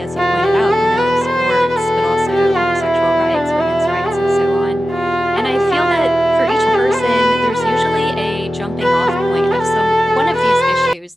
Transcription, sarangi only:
0.18 0.45 F4 medium
0.44 0.73 G4 medium
0.71 0.99 A4 medium
0.97 1.23 B4 medium
1.24 1.52 C5 medium
1.51 1.70 B4 medium
1.70 1.78 B4 medium
1.76 2.29 A4 medium
2.30 2.57 G4 medium
2.56 2.75 F4 medium
2.75 2.83 F4 medium
2.81 3.36 E4 medium
3.34 3.61 D4 medium
3.60 3.88 E4 medium
3.87 4.07 F4 medium
4.06 4.14 A4 medium
4.12 4.65 G4 medium
4.92 5.39 F4 medium
5.37 5.47 A4 medium
5.45 5.73 G4 medium
5.71 5.98 F4 medium
5.97 6.50 E4 medium
6.49 6.76 A4 medium
6.74 6.94 G4 medium
6.93 7.01 C5 medium
6.99 7.51 B4 loud
7.52 8.26 A4 medium
8.83 9.10 B4 medium
9.08 9.53 G4 medium
9.52 9.61 B4 medium
9.59 10.36 A4 medium
10.37 10.63 B4 loud
10.62 10.89 C5 medium
10.87 10.93 B4 medium

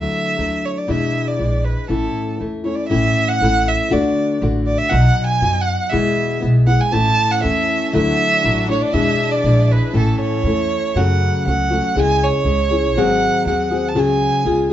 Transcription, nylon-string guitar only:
0.00 0.38 D3 medium
0.00 0.36 F#3 medium
0.00 0.37 A3 medium
0.00 0.38 D4 medium
0.00 0.39 E4 medium
0.38 0.88 F#3 soft
0.38 0.88 A3 soft
0.38 0.88 D4 medium
0.38 0.88 E4 soft
0.87 1.38 E2 medium
0.87 1.39 B2 medium
0.87 1.38 E3 medium
0.87 1.37 G#3 medium
0.87 1.38 D4 medium
0.87 1.40 E4 medium
1.38 1.89 E3 soft
1.38 1.88 G#3 soft
1.38 1.89 D4 medium
1.38 1.90 E4 soft
1.89 2.40 A2 medium
1.89 2.37 E3 medium
1.89 2.39 A3 medium
1.89 2.39 C#4 medium
1.89 2.39 E4 medium
2.39 2.65 E3 soft
2.39 2.65 A3 soft
2.39 2.64 C#4 soft
2.39 2.63 E4 soft
2.64 2.89 A3 soft
2.64 2.90 C#4 soft
2.64 2.90 E4 soft
2.90 3.41 A2 medium
2.90 3.41 E3 medium
2.90 3.41 A3 medium
2.90 3.41 C#4 medium
2.90 3.41 E4 medium
3.42 3.89 E3 medium
3.42 3.89 A3 medium
3.42 3.91 C#4 medium
3.42 3.91 E4 medium
3.90 4.39 D3 medium
3.90 4.40 A3 medium
3.90 4.40 D4 medium
3.90 4.41 F#4 medium
4.41 4.90 D3 medium
4.41 4.90 A3 medium
4.41 4.90 D4 medium
4.41 4.90 F#4 medium
4.90 5.41 B2 medium
4.90 5.41 F#3 medium
4.90 5.41 B3 medium
4.90 5.41 D#4 medium
4.90 5.41 F#4 medium
5.42 5.91 F#3 soft
5.42 5.91 B3 medium
5.42 5.92 D#4 medium
5.42 5.93 F#4 medium
5.91 6.42 E2 medium
5.91 6.42 B2 medium
5.91 6.39 E3 medium
5.91 6.39 G#3 medium
5.91 6.40 B3 medium
5.91 6.42 E4 medium
6.40 6.66 E3 soft
6.40 6.67 G#3 medium
6.40 6.66 B3 medium
6.40 6.66 E4 medium
6.67 6.91 E3 soft
6.67 6.93 G#3 soft
6.67 6.92 B3 soft
6.67 6.91 E4 soft
6.92 7.43 A2 medium
6.92 7.41 E3 medium
6.92 7.41 A3 medium
6.92 7.42 C#4 medium
6.92 7.43 E4 medium
7.42 7.93 E3 medium
7.42 7.92 A3 medium
7.42 7.93 C#4 medium
7.42 7.94 E4 medium
7.93 8.44 D3 medium
7.93 8.43 F#3 medium
7.93 8.43 A3 medium
7.93 8.44 D4 medium
7.93 8.44 E4 medium
8.44 8.69 F#3 medium
8.44 8.68 A3 medium
8.44 8.68 D4 soft
8.44 8.66 E4 medium
8.68 8.94 A3 soft
8.68 8.93 D4 soft
8.68 8.93 E4 soft
8.93 9.43 E2 medium
8.93 9.44 B2 medium
8.93 9.42 E3 medium
8.93 9.44 G#3 medium
8.93 9.44 D4 medium
8.93 9.44 E4 medium
9.44 9.93 E3 medium
9.44 9.93 G#3 medium
9.44 9.94 D4 medium
9.44 9.93 E4 medium
9.93 10.44 A2 medium
9.93 10.44 E3 medium
9.93 10.44 A3 medium
9.93 10.46 C#4 medium
9.93 10.45 E4 medium
10.45 10.95 E3 medium
10.45 10.95 A3 medium
10.45 10.97 C#4 medium
10.45 10.96 E4 medium
10.96 11.46 F#2 medium
10.96 11.46 C#3 medium
10.96 11.46 F#3 medium
10.96 11.45 A3 medium
10.96 11.46 C#4 medium
10.96 11.46 F#4 medium
11.47 11.71 F#3 soft
11.47 11.71 A3 medium
11.47 11.71 C#4 soft
11.47 11.70 F#4 medium
11.71 11.96 F#3 soft
11.71 11.96 A3 soft
11.71 11.95 C#4 soft
11.71 11.96 F#4 soft
11.96 12.46 C#3 medium
11.96 12.44 G#3 medium
11.96 12.44 C#4 medium
11.96 12.44 E4 medium
11.96 12.45 G#4 medium
12.45 12.70 G#3 medium
12.45 12.70 C#4 medium
12.45 12.70 E4 medium
12.45 12.70 G#4 medium
12.71 12.96 C#4 soft
12.71 12.96 E4 soft
12.71 12.95 G#4 soft
12.96 13.45 G#2 medium
12.96 13.46 D#3 medium
12.96 13.45 F#3 medium
12.96 13.46 C4 medium
12.96 13.46 F#4 medium
12.96 13.46 G#4 medium
13.46 13.71 F#3 medium
13.46 13.71 C4 medium
13.46 13.70 F#4 medium
13.46 13.69 G#4 medium
13.71 13.94 F#3 soft
13.71 13.95 C4 soft
13.71 13.95 F#4 soft
13.71 13.95 G#4 soft
13.95 14.45 C#3 medium
13.95 14.44 F#3 medium
13.95 14.45 C#4 medium
13.95 14.45 F#4 medium
13.95 14.45 G#4 medium
14.45 14.70 G#3 soft
14.45 14.70 C#4 medium
14.45 14.70 F4 medium
14.45 14.69 G#4 medium

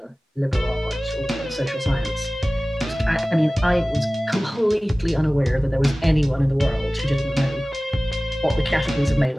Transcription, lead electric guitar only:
0.55 0.89 A4 medium
0.92 1.49 C#5 medium
1.49 1.67 B4 medium
1.68 2.05 C5 medium
2.06 2.40 C5 medium
2.43 2.78 C#5 loud
2.82 3.53 E5 loud
3.58 4.29 E5 medium
6.61 6.99 A4 medium
6.99 7.72 C#5 loud
7.73 8.09 C5 medium
8.12 8.86 C5 medium
8.86 9.25 C#5 medium

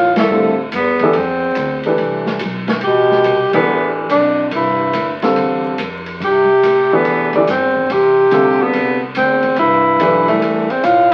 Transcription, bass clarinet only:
0.00 0.14 A2 medium
0.17 0.56 C2 medium
0.75 1.17 E2 medium
1.17 1.87 E2 medium
2.84 3.50 B2 medium
3.56 3.95 E2 medium
4.11 4.50 F2 medium
4.54 5.20 G2 medium
6.24 6.96 C3 medium
6.94 7.35 E2 medium
7.48 7.92 E2 medium
7.91 8.62 C3 medium
8.60 9.02 E2 medium
9.17 9.56 E2 medium
9.59 10.25 G2 medium
10.30 10.72 C2 medium
10.70 10.86 E2 medium
10.85 11.14 A2 medium

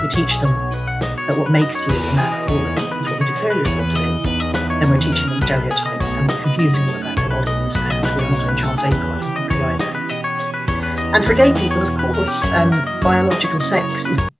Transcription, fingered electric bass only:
0.14 1.13 B1 medium
1.90 2.15 E2 loud
2.48 2.73 E2 medium
3.66 4.15 E2 medium
4.24 5.23 E2 medium
5.42 5.66 B1 loud
6.01 6.25 B1 medium
7.17 7.66 B1 medium
7.75 8.74 B1 medium
8.91 9.16 E2 loud
9.51 9.75 E2 medium
10.68 11.17 E2 medium
11.27 12.25 E2 medium
12.44 12.68 F#2 loud
13.02 13.26 F#2 medium
14.18 14.29 F#2 medium

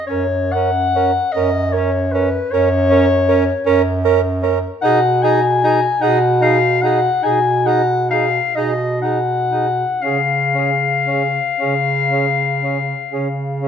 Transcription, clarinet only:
0.07 0.54 C#5 loud
0.52 1.34 F#5 loud
1.32 1.74 D#5 loud
1.73 2.14 C#5 medium
2.12 2.53 B4 medium
2.52 4.43 C#5 loud
4.82 5.24 F#5 loud
5.23 6.03 G#5 loud
6.02 6.44 F#5 loud
6.43 6.83 F5 loud
6.82 7.25 F#5 loud
7.23 7.68 G#5 loud
7.66 8.10 F#5 loud
8.11 8.57 F5 loud
8.56 9.01 D#5 loud
9.02 10.04 F#5 medium
10.02 13.67 F5 medium

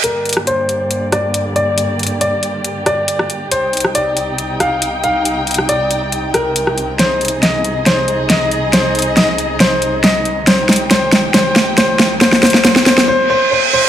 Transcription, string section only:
0.04 3.48 G2 medium
0.04 3.48 D3 medium
0.04 3.48 A#3 medium
0.04 6.95 G4 medium
0.04 3.48 D5 medium
3.51 13.04 C2 medium
3.51 13.04 C3 medium
3.51 6.96 D#4 medium
3.51 6.96 G5 medium
6.99 13.04 D#4 medium
6.99 10.44 G#4 medium
6.99 10.44 D#5 medium
10.47 13.05 G4 medium
10.47 13.05 G5 medium

